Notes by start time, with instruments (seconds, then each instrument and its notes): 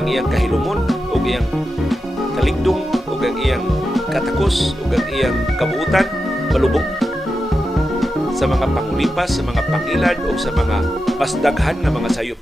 Already playing: string machine C#5 F#5 D#6
0.00 analog synth bass D#3, reed electric piano F#3 C#4 F4, tonewheel organ F#4, muted clean electric guitar stroke
0.12 clean electric guitar A#3 C#4 F#4 A#4, open hi-hat
0.24 analog synth bass D2, reed electric piano D#3, clean electric guitar A#3 C#4 F#4 C5, tonewheel organ G#4
0.37 reed electric piano F#3 C#4 F4, tonewheel organ F#4, muted clean electric guitar stroke, kick, closed hi-hat
0.50 analog synth bass D#2, clean electric guitar A#3 C#4 F#4 A#4, tonewheel organ G#4
0.63 reed electric piano D#3, muted clean electric guitar stroke, closed hi-hat
0.75 analog synth bass C#2, reed electric piano F#3 C#4 F4, tonewheel organ A#4, muted clean electric guitar stroke
0.88 reed electric piano D#3, tonewheel organ F#4, muted clean electric guitar stroke, snare, clap, closed hi-hat
1.02 analog synth bass A#1, muted clean electric guitar stroke
1.14 analog synth bass A#1, reed electric piano F#3 C#4 F4, clean electric guitar A#3 C#4 F#4 A#4, kick, open hi-hat
1.27 reed electric piano C#4 F4, muted clean electric guitar stroke
1.40 analog synth bass D#3, reed electric piano C#4 F4, muted clean electric guitar stroke, kick, closed hi-hat
1.53 analog synth bass D#3, reed electric piano D#3, muted clean electric guitar stroke
1.65 reed electric piano C#4 F4, open hi-hat
1.78 analog synth bass D#2, clean electric guitar A#3 C#4 F#4 A#4
1.91 muted clean electric guitar stroke, snare, clap, closed hi-hat
2.03 reed electric piano F#3 C#4 F4, muted clean electric guitar stroke
2.16 clean electric guitar A#3 C#4 F#4 A#4, tonewheel organ G#4, open hi-hat
2.30 reed electric piano D#3, clean electric guitar A#3 C#4 F#4 C5
2.42 analog synth bass D#2, reed electric piano D#3, tonewheel organ F#4, muted clean electric guitar stroke, kick, closed hi-hat
2.54 clean electric guitar A#3 C#4 F#4 A#4, reed electric piano C#4 F4
2.67 reed electric piano F#3 C#4 F4, tonewheel organ D#4, muted clean electric guitar stroke, closed hi-hat
2.80 muted clean electric guitar stroke
2.93 reed electric piano C#4 F4, tonewheel organ F#4, muted clean electric guitar stroke, snare, clap, closed hi-hat
3.06 reed electric piano D#3, tonewheel organ G#4, muted clean electric guitar stroke
3.18 clean electric guitar A#3 C#4 F#4 A#4, reed electric piano C#4 F4, open hi-hat
3.32 tonewheel organ A4, muted clean electric guitar stroke
3.45 analog synth bass D#2, tonewheel organ G#4, muted clean electric guitar stroke, kick, closed hi-hat
3.56 reed electric piano F#3 C#4 F4, tonewheel organ F#4, muted clean electric guitar stroke
3.69 analog synth bass D#3, reed electric piano D#3, kick, open hi-hat
3.82 reed electric piano F#3 C#4 F4, clean electric guitar A#3 C#4 F#4 A#4, tonewheel organ G#4
3.96 tonewheel organ A#4, muted clean electric guitar stroke, snare, clap, closed hi-hat
4.07 analog synth bass D#3, reed electric piano F#3 C#4 F4, muted clean electric guitar stroke
4.21 clean electric guitar A#3 C#4 F#4 A#4, open hi-hat
4.33 analog synth bass D2, reed electric piano D#3, clean electric guitar A#3 C#4 F#4 C5
4.46 reed electric piano F#3 C#4 F4, muted clean electric guitar stroke, kick, closed hi-hat
4.59 analog synth bass D#2, clean electric guitar A#3 C#4 F#4 A#4
4.72 reed electric piano D#3, muted clean electric guitar stroke, open hi-hat
4.84 analog synth bass C#2, reed electric piano F#3 C#4 F4, muted clean electric guitar stroke
4.97 reed electric piano D#3, tonewheel organ D#5, muted clean electric guitar stroke, snare, clap, closed hi-hat
5.10 analog synth bass A#1, tonewheel organ C#5, muted clean electric guitar stroke
5.22 analog synth bass A#1, reed electric piano F#3 C#4 F4, clean electric guitar A#3 C#4 F#4 A#4, tonewheel organ D#5, kick, open hi-hat
5.35 reed electric piano C#4 F4, muted clean electric guitar stroke
5.48 analog synth bass D#3, reed electric piano C#4 F4, tonewheel organ F#5, muted clean electric guitar stroke, kick, closed hi-hat
5.61 analog synth bass D#3, reed electric piano D#3, muted clean electric guitar stroke
5.73 reed electric piano C#4 F4, tonewheel organ D#5, open hi-hat
5.86 analog synth bass D#2, clean electric guitar A#3 C#4 F#4 A#4
5.99 muted clean electric guitar stroke, snare, clap, closed hi-hat
6.12 reed electric piano F#3 C#4 F4, muted clean electric guitar stroke
6.24 clean electric guitar A#3 C#4 F#4 A#4, open hi-hat
6.37 reed electric piano D#3, clean electric guitar A#3 C#4 F#4 C5
6.50 analog synth bass D#2, reed electric piano D#3, tonewheel organ A#4, string machine F6, muted clean electric guitar stroke, kick, closed hi-hat
6.62 clean electric guitar A#3 C#4 F#4 A#4, reed electric piano C#4 F4, tonewheel organ C#5
6.75 reed electric piano F#3 C#4 F4, tonewheel organ D#5, muted clean electric guitar stroke, closed hi-hat
6.88 muted clean electric guitar stroke
7.01 reed electric piano C#4 F4, tonewheel organ A#4, muted clean electric guitar stroke, snare, clap, closed hi-hat
7.13 reed electric piano D#3, tonewheel organ C#5, muted clean electric guitar stroke
7.25 clean electric guitar A#3 C#4 F#4 A#4, reed electric piano C#4 F4, tonewheel organ A4, open hi-hat
7.38 muted clean electric guitar stroke
7.51 analog synth bass D#2, tonewheel organ G#4, muted clean electric guitar stroke, kick, closed hi-hat
7.63 reed electric piano F#3 C#4 F4, tonewheel organ A4, muted clean electric guitar stroke
7.76 analog synth bass D#3, reed electric piano D#3, tonewheel organ A#4, kick, open hi-hat
7.89 reed electric piano F#3 C#4 F4, clean electric guitar A#3 C#4 F#4 A#4
8.02 snare, clap, closed hi-hat
8.15 analog synth bass D#3, reed electric piano F#3 C#4 F4, tonewheel organ G#4, muted clean electric guitar stroke
8.27 clean electric guitar A#3 C#4 F#4 A#4, tonewheel organ F#4, open hi-hat
8.40 analog synth bass D2, reed electric piano D#3, clean electric guitar A#3 C#4 F#4 C5
8.53 reed electric piano F#3 C#4 F4, muted clean electric guitar stroke, kick, closed hi-hat
8.65 analog synth bass D#2, clean electric guitar A#3 C#4 F#4 A#4, tonewheel organ G#4
8.78 reed electric piano D#3, tonewheel organ A4, muted clean electric guitar stroke, closed hi-hat
8.90 analog synth bass C#2, reed electric piano F#3 C#4 F4, tonewheel organ G#4, muted clean electric guitar stroke
9.03 reed electric piano D#3, muted clean electric guitar stroke, snare, clap, closed hi-hat
9.16 analog synth bass A#1, muted clean electric guitar stroke
9.28 analog synth bass A#1, reed electric piano F#3 C#4 F4, clean electric guitar A#3 C#4 F#4 A#4, kick, open hi-hat
9.42 reed electric piano C#4 F4, muted clean electric guitar stroke
9.54 analog synth bass D#3, reed electric piano C#4 F4, tonewheel organ D#5, muted clean electric guitar stroke, kick, closed hi-hat
9.67 reed electric piano D#3, analog synth bass D#3, muted clean electric guitar stroke
9.79 reed electric piano C#4 F4, open hi-hat
9.92 analog synth bass D#2, clean electric guitar A#3 C#4 F#4 A#4, tonewheel organ C#5
10.05 tonewheel organ D#5, muted clean electric guitar stroke, snare, clap, closed hi-hat
10.17 reed electric piano F#3 C#4 F4, tonewheel organ C#5
10.30 clean electric guitar A#3 C#4 F#4 A#4, tonewheel organ C#5, open hi-hat
10.43 reed electric piano D#3, tonewheel organ A#4, muted clean electric guitar stroke
10.56 analog synth bass D#2, reed electric piano D#3, muted clean electric guitar stroke, kick, closed hi-hat
10.68 clean electric guitar A#3 C#4 F#4 A#4, reed electric piano C#4 F4
10.81 reed electric piano F#3 C#4 F4, muted clean electric guitar stroke, closed hi-hat
10.94 tonewheel organ F#4, muted clean electric guitar stroke
11.06 reed electric piano C#4 F4, muted clean electric guitar stroke, snare, clap, closed hi-hat
11.19 reed electric piano D#3, muted clean electric guitar stroke
11.32 clean electric guitar A#3 C#4 F#4 A#4, reed electric piano C#4 F4, tonewheel organ D#4, open hi-hat
11.46 muted clean electric guitar stroke
11.59 analog synth bass D#2, muted clean electric guitar stroke, kick, closed hi-hat
11.71 reed electric piano F#3 C#4 F4, muted clean electric guitar stroke
11.84 reed electric piano D#3, analog synth bass D#3, kick, open hi-hat
11.96 reed electric piano F#3 C#4 F4, clean electric guitar A#3 C#4 F#4 A#4
12.10 muted clean electric guitar stroke, snare, clap, closed hi-hat